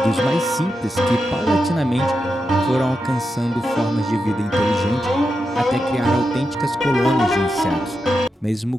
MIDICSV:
0, 0, Header, 1, 4, 480
1, 0, Start_track
1, 0, Tempo, 508906
1, 2346, Time_signature, 7, 2, 24, 8
1, 7805, End_track
2, 0, Start_track
2, 0, Title_t, "Sitar"
2, 0, Program_c, 0, 104
2, 0, Note_on_c, 0, 60, 87
2, 164, Note_on_c, 0, 58, 81
2, 175, Note_off_c, 0, 60, 0
2, 618, Note_off_c, 0, 58, 0
2, 653, Note_on_c, 0, 70, 34
2, 880, Note_off_c, 0, 70, 0
2, 912, Note_on_c, 0, 58, 87
2, 1130, Note_on_c, 0, 70, 34
2, 1359, Note_off_c, 0, 70, 0
2, 1383, Note_on_c, 0, 62, 96
2, 1402, Note_off_c, 0, 58, 0
2, 1871, Note_off_c, 0, 62, 0
2, 1875, Note_on_c, 0, 60, 83
2, 2110, Note_on_c, 0, 70, 34
2, 2332, Note_off_c, 0, 70, 0
2, 2346, Note_off_c, 0, 60, 0
2, 2349, Note_on_c, 0, 62, 86
2, 2576, Note_on_c, 0, 70, 36
2, 2805, Note_off_c, 0, 70, 0
2, 3032, Note_off_c, 0, 62, 0
2, 3315, Note_on_c, 0, 70, 37
2, 3427, Note_on_c, 0, 60, 76
2, 3535, Note_off_c, 0, 70, 0
2, 3538, Note_off_c, 0, 60, 0
2, 3542, Note_on_c, 0, 62, 72
2, 4031, Note_on_c, 0, 70, 38
2, 4108, Note_off_c, 0, 62, 0
2, 4253, Note_off_c, 0, 70, 0
2, 4265, Note_on_c, 0, 58, 82
2, 4508, Note_on_c, 0, 70, 36
2, 4732, Note_off_c, 0, 70, 0
2, 4755, Note_on_c, 0, 62, 75
2, 4761, Note_off_c, 0, 58, 0
2, 4993, Note_on_c, 0, 70, 37
2, 5214, Note_off_c, 0, 70, 0
2, 5235, Note_off_c, 0, 62, 0
2, 5239, Note_on_c, 0, 60, 78
2, 5467, Note_on_c, 0, 70, 38
2, 5690, Note_off_c, 0, 70, 0
2, 5704, Note_off_c, 0, 60, 0
2, 5707, Note_on_c, 0, 62, 84
2, 5950, Note_on_c, 0, 70, 36
2, 6170, Note_off_c, 0, 70, 0
2, 6418, Note_on_c, 0, 70, 85
2, 6445, Note_off_c, 0, 62, 0
2, 6542, Note_off_c, 0, 70, 0
2, 6546, Note_on_c, 0, 67, 89
2, 6646, Note_on_c, 0, 63, 89
2, 6667, Note_off_c, 0, 67, 0
2, 6777, Note_off_c, 0, 63, 0
2, 6782, Note_on_c, 0, 65, 87
2, 6892, Note_on_c, 0, 67, 82
2, 6904, Note_off_c, 0, 65, 0
2, 7142, Note_off_c, 0, 67, 0
2, 7145, Note_on_c, 0, 63, 82
2, 7261, Note_off_c, 0, 63, 0
2, 7265, Note_on_c, 0, 62, 66
2, 7373, Note_off_c, 0, 62, 0
2, 7598, Note_on_c, 0, 58, 83
2, 7805, Note_off_c, 0, 58, 0
2, 7805, End_track
3, 0, Start_track
3, 0, Title_t, "Tanpura"
3, 0, Program_c, 1, 104
3, 0, Note_on_c, 1, 46, 59
3, 0, Note_on_c, 1, 53, 47
3, 0, Note_on_c, 1, 58, 58
3, 55, Note_off_c, 1, 53, 0
3, 55, Note_on_c, 1, 53, 56
3, 619, Note_off_c, 1, 58, 0
3, 619, Note_on_c, 1, 58, 58
3, 1170, Note_off_c, 1, 58, 0
3, 1170, Note_on_c, 1, 58, 58
3, 1729, Note_off_c, 1, 46, 0
3, 1733, Note_on_c, 1, 46, 55
3, 2283, Note_off_c, 1, 53, 0
3, 2287, Note_on_c, 1, 53, 60
3, 2835, Note_off_c, 1, 58, 0
3, 2835, Note_on_c, 1, 58, 54
3, 3397, Note_off_c, 1, 58, 0
3, 3397, Note_on_c, 1, 58, 59
3, 3955, Note_off_c, 1, 46, 0
3, 3958, Note_on_c, 1, 46, 59
3, 4512, Note_off_c, 1, 53, 0
3, 4516, Note_on_c, 1, 53, 62
3, 5078, Note_off_c, 1, 58, 0
3, 5078, Note_on_c, 1, 58, 55
3, 5613, Note_off_c, 1, 58, 0
3, 5613, Note_on_c, 1, 58, 63
3, 6163, Note_off_c, 1, 46, 0
3, 6167, Note_on_c, 1, 46, 50
3, 6729, Note_off_c, 1, 53, 0
3, 6732, Note_on_c, 1, 53, 57
3, 7279, Note_off_c, 1, 58, 0
3, 7279, Note_on_c, 1, 58, 55
3, 7805, Note_off_c, 1, 46, 0
3, 7805, Note_off_c, 1, 53, 0
3, 7805, Note_off_c, 1, 58, 0
3, 7805, End_track
4, 0, Start_track
4, 0, Title_t, "Tabla"
4, 171, Note_on_c, 9, 60, 57
4, 265, Note_off_c, 9, 60, 0
4, 407, Note_on_c, 9, 60, 71
4, 501, Note_off_c, 9, 60, 0
4, 653, Note_on_c, 9, 37, 53
4, 747, Note_off_c, 9, 37, 0
4, 898, Note_on_c, 9, 60, 73
4, 898, Note_on_c, 9, 64, 72
4, 992, Note_off_c, 9, 60, 0
4, 992, Note_off_c, 9, 64, 0
4, 1379, Note_on_c, 9, 63, 79
4, 1379, Note_on_c, 9, 64, 72
4, 1473, Note_off_c, 9, 63, 0
4, 1473, Note_off_c, 9, 64, 0
4, 1866, Note_on_c, 9, 60, 66
4, 1866, Note_on_c, 9, 64, 59
4, 1960, Note_off_c, 9, 60, 0
4, 1960, Note_off_c, 9, 64, 0
4, 2103, Note_on_c, 9, 64, 48
4, 2197, Note_off_c, 9, 64, 0
4, 2347, Note_on_c, 9, 63, 94
4, 2347, Note_on_c, 9, 64, 89
4, 2442, Note_off_c, 9, 63, 0
4, 2442, Note_off_c, 9, 64, 0
4, 2829, Note_on_c, 9, 60, 73
4, 2923, Note_off_c, 9, 60, 0
4, 3305, Note_on_c, 9, 63, 71
4, 3399, Note_off_c, 9, 63, 0
4, 3784, Note_on_c, 9, 60, 67
4, 3879, Note_off_c, 9, 60, 0
4, 4023, Note_on_c, 9, 37, 64
4, 4117, Note_off_c, 9, 37, 0
4, 4266, Note_on_c, 9, 60, 75
4, 4266, Note_on_c, 9, 64, 70
4, 4360, Note_off_c, 9, 60, 0
4, 4360, Note_off_c, 9, 64, 0
4, 4506, Note_on_c, 9, 64, 49
4, 4600, Note_off_c, 9, 64, 0
4, 4741, Note_on_c, 9, 63, 77
4, 4741, Note_on_c, 9, 64, 72
4, 4836, Note_off_c, 9, 63, 0
4, 4836, Note_off_c, 9, 64, 0
4, 5214, Note_on_c, 9, 62, 70
4, 5309, Note_off_c, 9, 62, 0
4, 5338, Note_on_c, 9, 62, 56
4, 5433, Note_off_c, 9, 62, 0
4, 5460, Note_on_c, 9, 37, 56
4, 5554, Note_off_c, 9, 37, 0
4, 5585, Note_on_c, 9, 62, 59
4, 5679, Note_off_c, 9, 62, 0
4, 5696, Note_on_c, 9, 63, 100
4, 5696, Note_on_c, 9, 64, 86
4, 5790, Note_off_c, 9, 63, 0
4, 5790, Note_off_c, 9, 64, 0
4, 6177, Note_on_c, 9, 60, 77
4, 6271, Note_off_c, 9, 60, 0
4, 6654, Note_on_c, 9, 63, 72
4, 6748, Note_off_c, 9, 63, 0
4, 7133, Note_on_c, 9, 62, 71
4, 7227, Note_off_c, 9, 62, 0
4, 7255, Note_on_c, 9, 62, 55
4, 7349, Note_off_c, 9, 62, 0
4, 7369, Note_on_c, 9, 37, 61
4, 7463, Note_off_c, 9, 37, 0
4, 7485, Note_on_c, 9, 62, 61
4, 7579, Note_off_c, 9, 62, 0
4, 7602, Note_on_c, 9, 60, 72
4, 7602, Note_on_c, 9, 64, 68
4, 7696, Note_off_c, 9, 60, 0
4, 7696, Note_off_c, 9, 64, 0
4, 7805, End_track
0, 0, End_of_file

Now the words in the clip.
dos mais simples que, paulatinamente, foram alcançando formas de vida inteligente até criar autênticas colônias de insetos, mesmo